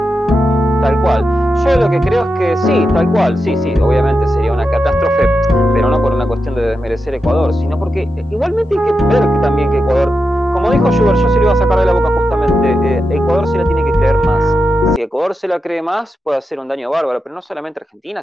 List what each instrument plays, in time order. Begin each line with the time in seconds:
Already playing: upright bass G#1, grand piano G#3 B3 D4 F#4, muted trumpet G#4
0.28 upright bass C#2, grand piano A3 B3 E5
0.32 grand piano F4, muted trumpet A4
1.21 muted trumpet F4
1.74 upright bass C#3
2.02 upright bass F#2, muted trumpet F#4
2.63 grand piano A3 C#4 E4 G#4
2.89 upright bass F2
3.47 grand piano D#4 F#4 C#5
3.75 upright bass C#2
3.81 muted trumpet G#4
4.43 muted trumpet A4
4.47 muted trumpet G#4
4.53 muted trumpet F#4
4.59 muted trumpet G#4
4.64 muted trumpet C#5
4.92 upright bass E2
5.22 upright bass A1
5.49 upright bass G#1, grand piano A#3 C4 F4 F#4, muted trumpet C5
7.23 upright bass D#2, grand piano C4 D#4 F4
8.76 muted trumpet G#4
8.99 upright bass C#2, grand piano G#3 C4 D#4 F4
9.94 muted trumpet F4
10.68 grand piano G#3 B3
10.72 upright bass A#1, grand piano D4
10.79 grand piano F4, muted trumpet B4
11.71 muted trumpet A#4
12.30 muted trumpet G#4
12.48 upright bass D#2, grand piano F#3 A#3 C#4 F4
13.14 muted trumpet G#4
13.44 muted trumpet A#4
13.66 upright bass C#2
13.94 upright bass G1
14.23 upright bass G#1
14.82 grand piano F#3 A#3 C4
14.87 grand piano D#4